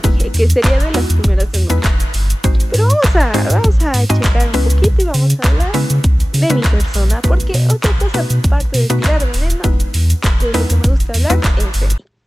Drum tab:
HH |xxoxxxoxxxoxxxox|xxoxxxoxxxoxxxox|xxoxxxoxxxoxxxox|xxoxxxoxxxoxxxox|
SH |xxxxxxxxxxxxxxxx|xxxxxxxxxxxxxxxx|xxxxxxxxxxxxxxxx|xxxxxxxxxxxxxxxx|
CP |----x-------x---|----x-------x---|----x-------x---|----x-------x---|
BD |o---o---o---o---|o---o---o---o---|o---o---o---o---|o---o---o---o---|

HH |xxoxxxoxxxoxxxox|
SH |xxxxxxxxxxxxxxxx|
CP |----x-------x---|
BD |o---o---o---o---|